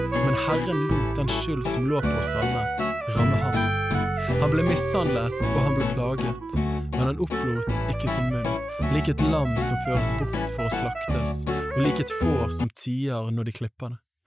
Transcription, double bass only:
Already playing: B1
0.89 A1
2.02 D2
3.15 G1
3.54 G1
3.91 F#1
4.29 E1
5.41 A1
6.54 D2
7.67 A1
8.79 D2
9.18 C#2
9.56 B1
9.94 A1
11.08 D2
12.21 E2

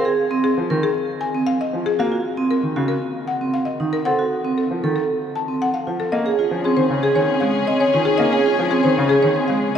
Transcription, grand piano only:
0.58 F3
0.71 D#3
1.73 F3
1.99 A#3
2.63 D#3
2.76 C#3
3.80 D#3
4.06 C4
4.71 F3
4.84 D#3
5.87 F3
6.13 A#3
6.51 F3
6.77 D#3
6.90 C#3
7.16 D#3
7.42 G#3
7.94 D#3
8.20 A#3
8.59 F3
8.85 D#3
8.98 C#3
9.24 D#3
9.49 G#3

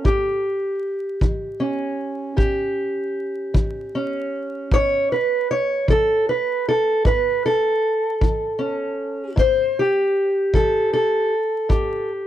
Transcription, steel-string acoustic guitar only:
Already playing: A4
0.04 A2 G4
1.22 E3
1.60 C#4
2.36 A2 G4
3.54 E3
3.95 C#4
4.72 A2 C#5
5.12 B4
5.51 C#5
5.88 E3 A4
6.29 B4
6.69 A4
7.05 A2 B4
7.46 A4
8.21 E3
8.59 C#4
9.36 A2 C5
9.79 G4
10.53 E3 A4
10.93 A4
11.69 A2 G4

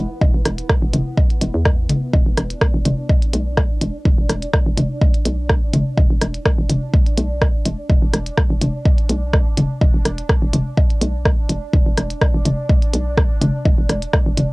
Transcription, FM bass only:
0.21 E1
0.34 E1
0.46 E1
0.82 E1
0.93 E1
1.41 E1
1.54 E2
1.89 E1
2.13 E1
2.26 E1
2.37 E1
2.74 E1
2.85 E1
3.34 B1
3.70 D1
3.81 E1
4.05 E1
4.18 E1
4.29 E1
4.66 E1
4.77 E1
5.25 B1
5.62 D1
5.74 E1
5.97 E1
6.10 E1
6.21 E1
6.58 E1
6.70 E1
7.17 B1
7.54 D1
7.66 E1
7.89 E1
8.02 E1
8.13 E1
8.50 E1
8.61 E1
9.09 B1
9.46 D1
9.57 E1
9.81 E1
9.94 E1
10.05 E1
10.42 E1
10.53 E1
11.01 B1
11.38 D1
11.49 E1
11.73 E1
11.86 E1
11.98 E1
12.34 E1
12.45 E1
12.94 B1
13.30 D1
13.41 E1
13.65 E1
13.78 E1
13.89 E1
14.26 E1
14.37 E1

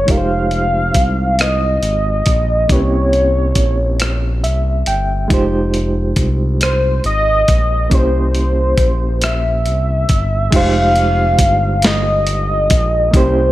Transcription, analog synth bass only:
0.08 F1
0.95 C2
1.83 G#1
2.27 A#1
2.70 C2
3.56 A#1
4.43 C2
4.87 G1
5.30 F1
6.17 C2
7.05 G#1
7.49 A#1
7.92 C2
8.78 A#1
9.66 C2
10.10 G1
10.53 F1
11.39 G1
12.71 A#1
13.14 C2

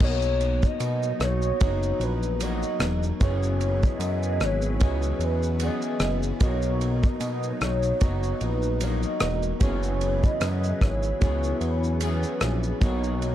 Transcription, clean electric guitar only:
0.00 B2 F#3 A#3 D#4
0.04 F#4
1.60 F#3 D#4 F#4
2.42 F#3 A#3 D#4 F#4
3.20 F#2 C#3 E3 B3 C#4
3.24 G#4
4.81 E3 B3 C#4 G#4
5.61 E3 B3 C#4 G#4
6.40 B2 F#3 A#3 D#4 F#4
8.01 F#3 D#4 F#4
8.81 F#3 A#3 D#4 F#4
9.60 F#2 C#3 E3 B3 C#4
9.64 G#4
11.21 E3 B3 C#4 G#4
12.01 E3 B3 C#4 G#4
12.82 B2 F#3 A#3 D#4 F#4

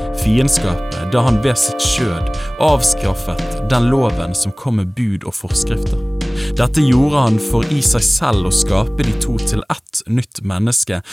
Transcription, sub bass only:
Already playing: D1
1.85 D1
2.33 D1
2.68 D1
5.51 G1
7.49 G1
7.98 F1
8.33 G1

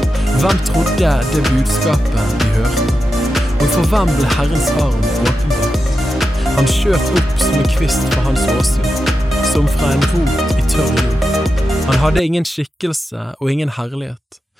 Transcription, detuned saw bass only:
0.03 G#1
0.27 G#1
0.50 G#1
0.74 G#1
0.86 G#1
0.98 G#1
1.22 G#1
1.46 G#2
1.69 G#2
1.81 G#2
1.93 A#1
2.17 A#1
2.41 A#1
2.65 A#1
2.77 A#1
2.88 A#1
3.12 A#1
3.36 A#1
3.60 A#1
3.72 A#1
3.84 A#1
4.08 A#1
4.31 A#1
4.55 A#1
4.67 A#1
4.79 A#1
5.03 A#1
5.27 A#1
5.50 A#1
5.62 A#1
5.74 C2
5.98 C2
6.22 C2
6.46 C2
6.58 C2
6.69 C2
6.93 C2
7.17 C2
7.41 C2
7.53 C2
7.65 C2
7.89 C2
8.12 C2
8.36 C2
8.48 C2
8.60 C2
8.84 C2
9.08 C2
9.31 C2
9.43 C2
9.55 D#2
9.79 D#2
10.03 D#2
10.27 D#2
10.38 D#2
10.50 D#2
10.74 D#2
10.98 D#2
11.22 D#2
11.34 D#2
11.46 D#2
11.69 D#2
11.93 D#2

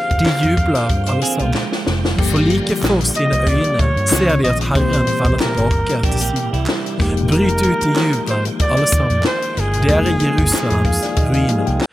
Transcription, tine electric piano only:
Already playing: D4 G4 G#4 C5
2.16 D3 F3 G3 A#3 G4
4.11 D#3 G#3 B3 C#4 F4
4.73 D3 G3 A#3 C4 G4
4.80 E3
6.98 F3 G#3 A#3 D#4 G4
9.87 F3 G#3 A#3 D#4 G#4
10.85 F5
11.03 D5
11.18 D#5
11.35 F5
11.48 F3 G#3 A#3 D#4 G4 G#5
11.57 G#4
11.66 G5
11.82 G#5

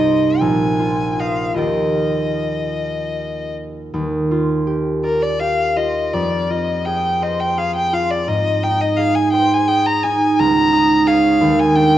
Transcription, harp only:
Already playing: C2 D#4
0.00 C5 D5
0.41 A#1
0.79 F4
1.19 C5 D#5
1.54 D#2 F4 G4 A#4 D5
3.94 D#2
4.31 F4
4.67 G4
5.04 D5
5.41 G4
5.77 F4
6.13 F2
6.50 F4
6.87 G#4
7.22 C5
7.57 G#4
7.93 F4
8.27 G#2
8.63 D#4
8.99 G#4
9.33 C5
9.68 G#4
10.04 D#4
10.39 C#2
10.73 D#4
11.07 G#4 C#5
11.41 D#2
11.75 D4

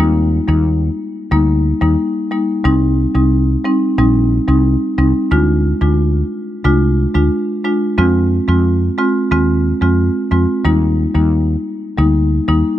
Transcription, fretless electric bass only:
0.00 D#2
0.48 D#2
1.32 D2
1.82 D#2
2.65 C2
3.15 C2
3.98 A#1
4.48 C2
4.98 C2
5.32 D2
5.81 D2
6.65 C2
7.15 D2
7.98 F2
8.48 F2
9.32 D#2
9.82 F2
10.32 F2
10.65 D#2
11.15 D#2
11.98 D2
12.48 D#2

